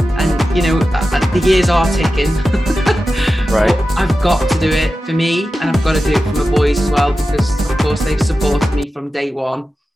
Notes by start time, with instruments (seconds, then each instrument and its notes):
Already playing: synth texture B3, analog synth lead F4
0.09 analog synth bass G1, closed hi-hat
0.19 analog synth bass G1, acid bass G3, open hi-hat, shaker
0.30 analog synth bass G1, acid bass F3, closed hi-hat, shaker
0.40 acid bass G3, kick, clap, closed hi-hat, shaker
0.50 analog synth bass G1, acid bass G4, closed hi-hat
0.60 analog synth bass G1, open hi-hat, shaker
0.71 analog synth bass G1, closed hi-hat, shaker
0.81 acid bass G3, analog synth lead B4, kick, closed hi-hat, shaker
0.91 analog synth bass G1, closed hi-hat
1.02 analog synth bass G1, acid bass G3, open hi-hat, shaker
1.12 analog synth bass G1, acid bass G4, analog synth lead C5, clap, closed hi-hat, shaker
1.22 acid bass G3, kick, clap, closed hi-hat, shaker
1.32 analog synth bass G2, acid bass G#3, closed hi-hat
1.42 analog synth bass F1, acid bass B3, analog synth lead G4, open hi-hat, shaker
1.52 analog synth bass G1, closed hi-hat, shaker
1.63 kick, closed hi-hat, shaker
1.73 analog synth bass G1, closed hi-hat
1.84 analog synth bass G1, acid bass G3, open hi-hat, shaker
1.94 analog synth bass G1, acid bass F3, closed hi-hat, shaker
2.04 acid bass G3, kick, clap, closed hi-hat, shaker
2.15 analog synth bass G1, acid bass G4, closed hi-hat
2.25 analog synth bass G1, open hi-hat, shaker
2.35 analog synth bass G1, closed hi-hat, shaker
2.45 acid bass G3, analog synth lead C5, kick, closed hi-hat, shaker
2.56 analog synth bass G1, closed hi-hat
2.66 analog synth bass G1, acid bass G3, open hi-hat, shaker
2.76 analog synth bass G1, acid bass G4, analog synth lead D5, closed hi-hat, shaker
2.86 acid bass G3, kick, clap, closed hi-hat, shaker
2.97 analog synth bass G2, acid bass G#3, closed hi-hat
3.07 analog synth bass F1, acid bass B3, analog synth lead B4, open hi-hat, shaker
3.17 analog synth bass G1, closed hi-hat, shaker
3.27 kick, closed hi-hat, shaker
3.38 analog synth bass G1, closed hi-hat
3.48 analog synth bass G1, acid bass G3, open hi-hat, shaker
3.58 analog synth bass G1, acid bass F3, closed hi-hat, shaker
3.68 acid bass G3, kick, clap, closed hi-hat, shaker
3.79 analog synth bass G1, acid bass G4, closed hi-hat
3.89 analog synth bass G1, open hi-hat, shaker
3.99 analog synth bass G1, closed hi-hat, shaker
4.10 acid bass G3, analog synth lead D5, kick, closed hi-hat, shaker
4.20 analog synth bass G1, closed hi-hat, shaker
4.29 analog synth bass G1, acid bass G3, open hi-hat, shaker
4.41 analog synth bass G1, acid bass G4, analog synth lead C5, clap, closed hi-hat, shaker
4.51 acid bass G3, kick, clap, closed hi-hat, shaker
4.60 analog synth bass G2, acid bass G#3, closed hi-hat, shaker
4.71 analog synth bass F1, acid bass B3, analog synth lead B4, open hi-hat, shaker
4.82 analog synth bass G1, closed hi-hat, shaker
5.54 snare
5.64 mid tom
5.74 acid bass G3, synth texture D4, analog synth lead G4, kick, closed hi-hat, crash, shaker
5.84 analog synth bass G1, closed hi-hat
5.95 analog synth bass G1, acid bass G3, open hi-hat, shaker
6.05 analog synth bass G1, analog synth lead G4, acid bass G4, closed hi-hat, shaker
6.15 acid bass G3, kick, clap, closed hi-hat, shaker
6.26 analog synth bass G2, acid bass G#3
6.35 analog synth bass F1, acid bass B3, analog synth lead F4, open hi-hat, shaker
6.46 analog synth bass G1, closed hi-hat, shaker
6.56 kick, closed hi-hat, shaker
6.67 analog synth bass G1, closed hi-hat
6.76 analog synth bass G1, acid bass G3, open hi-hat, shaker
6.87 analog synth bass G1, acid bass F3, closed hi-hat, shaker
6.97 acid bass G3, kick, clap, closed hi-hat, shaker
7.08 analog synth bass G1, acid bass G4
7.18 analog synth bass G1, open hi-hat, shaker
7.28 analog synth bass G1, closed hi-hat, shaker
7.38 acid bass G3, analog synth lead B4, kick, closed hi-hat, shaker
7.49 analog synth bass G1, closed hi-hat
7.58 analog synth bass G1, acid bass G3, open hi-hat, shaker
7.69 analog synth bass G1, acid bass G4, analog synth lead C5, clap, closed hi-hat, shaker
7.80 acid bass G3, kick, clap, closed hi-hat, shaker
7.90 analog synth bass G2, acid bass G#3, closed hi-hat
8.00 analog synth bass F1, acid bass B3, analog synth lead G4, open hi-hat, shaker
8.10 analog synth bass G1, closed hi-hat, shaker
8.20 kick, closed hi-hat, shaker
8.31 analog synth bass G1, closed hi-hat
8.41 analog synth bass G1, acid bass G3, open hi-hat, shaker
8.51 analog synth bass G1, acid bass F3, closed hi-hat, shaker
8.62 acid bass G3, kick, clap, closed hi-hat, shaker
8.72 analog synth bass G1, acid bass G4, closed hi-hat